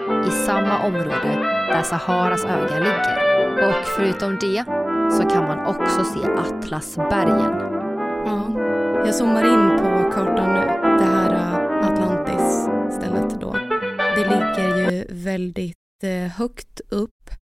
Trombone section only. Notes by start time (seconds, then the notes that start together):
4.67 E3 G3 B3 D4
4.84 G3 B3 D4 E4
5.24 E3 B3 D4 G4
5.39 E3 G3 B3 D4
5.80 F#3 A3 C4 E4
6.24 A3 C4 D#4 F4
6.96 E3 G3 B3 D4
7.14 G3 B3 D4 E4
7.52 G3 B3 D4 F4
7.70 G3 B3 D4 E4
7.80 E3 B3 D4 G4
7.98 E3 B3 D4 G#4
8.56 G#3 D4 E4 B4
9.24 E3 G3 B3 D4
9.41 G3 A3 C4 E4
9.81 E3 A3 C4 G4
10.10 G3 C4 E4 A4
10.34 A4
10.41 G3 C#4 F4 A#4
10.67 G3 A#3 C#4 F4
10.83 G3 A#3 C4 E4
11.50 D#3 G3 A#3 D4
11.69 G3 G#3 C4 D#4
12.08 D#3 G3 A#3 D4
12.25 D#3 G3 G#3 C4
12.54 D3 F3 G3 B3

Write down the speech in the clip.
i samma område där Saharas öga ligger. Och förutom det så kan man också se Atlasbergen. Ja, jag zoomar in på kartan nu. Det här äh, Atlantis-stället då. Det ligger ju väldigt eh, högt upp